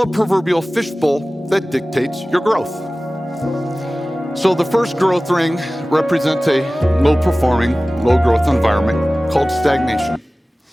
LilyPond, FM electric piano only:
\new Staff \with { instrumentName = "FM electric piano" } { \time 4/4 \key ees \minor \tempo 4 = 71 <ees bes f' ges' des''>1 | <des ces' ees' f' c'' des''>1 | <ees bes f' ges' des''>4. r4 <ees bes ees' ges' c'' des''>4 r8 | }